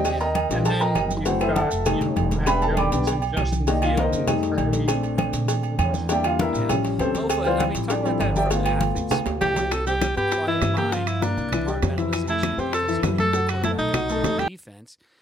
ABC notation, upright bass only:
X:1
M:4/4
L:1/8
Q:1/4=199
K:C
V:1 name="Upright bass" clef=bass
_E,,3 _B,,,3 ^F,,,2- | ^F,,,3 =F,,,2 F,,, E,,,2- | E,,,3 B,,,3 C,,2- | C,,3 F,,3 _B,,,2- |
_B,,,3 _B,,3 E,,2- | E,,3 A,,,3 D,,2- | D,,3 A,,,3 G,,,2- | G,,,3 D,,2 D,, C,,2- |
C,,3 G,,3 G,,2- | G,,3 C,,3 F,,2- | F,,3 F,,3 ^F,,2- | ^F,,3 B,,,3 E,,2 |]